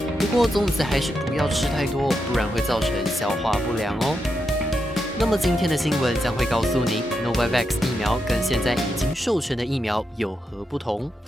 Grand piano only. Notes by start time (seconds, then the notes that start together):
1.15 C#5
1.39 D#5
1.63 F5
2.11 C#5
2.34 C5
2.58 C#5
2.82 D#5
3.30 C#5
4.24 D#5
4.49 D#5
4.73 C#5
4.96 C#5
5.20 D#5
5.44 F5
5.92 C#5
6.15 C5
6.39 C#5
6.63 D#5
7.11 C#5
8.06 D#5
8.30 D#5
8.54 C#5
8.77 F5
9.01 D#5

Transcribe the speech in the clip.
不过粽子还是不要吃太多，不然会造成消化不良哦。那么今天的新闻将会告诉您，Novavax 疫苗跟现在已经授权的疫苗有何不同，